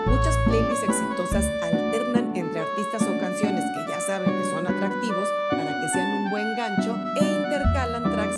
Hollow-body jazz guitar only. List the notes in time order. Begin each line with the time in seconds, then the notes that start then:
0.46 A3 C#4 E4 G4
0.88 A3 C#4 E4 G4
1.73 A3 B3 D4 F#4
2.15 A3 B3 D4 F#4
3.01 A3 C#4 D4 F#4
3.43 A3 C#4 D4 F#4
4.26 G3 B3 D4 F#4
4.69 G3 B3 D4 F#4
5.52 B3 C#4 D4 F#4
5.94 B3 C#4 D4 F#4
6.77 G3 B3 D4 F#4
7.21 G3 B3 D4 F#4
8.05 G3 B3 D4 E4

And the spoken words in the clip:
Muchas playlists exitosas alternan entre artistas o canciones que ya saben que son atractivos para que sean un buen gancho e intercalan tracks